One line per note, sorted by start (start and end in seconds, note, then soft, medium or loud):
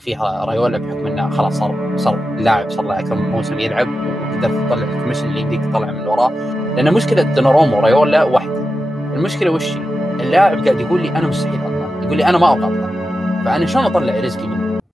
0.04 2.97 D3 soft
0.04 2.97 F#3 soft
0.04 2.97 A3 soft
0.04 2.97 A4 medium
0.04 2.97 D5 medium
3.01 5.73 D3 soft
3.01 5.93 F#3 medium
3.01 5.93 A3 medium
3.01 5.93 A4 medium
3.01 5.93 D5 medium
5.97 8.89 D3 soft
5.97 8.89 F#3 soft
5.97 8.89 A3 medium
5.97 8.89 A4 medium
5.97 8.89 D5 medium
8.93 11.85 D3 soft
8.93 14.80 F#3 medium
8.93 14.80 A3 soft
8.93 14.80 A4 medium
8.93 11.86 D5 soft
11.89 14.80 F#2 soft
11.89 14.80 C#5 medium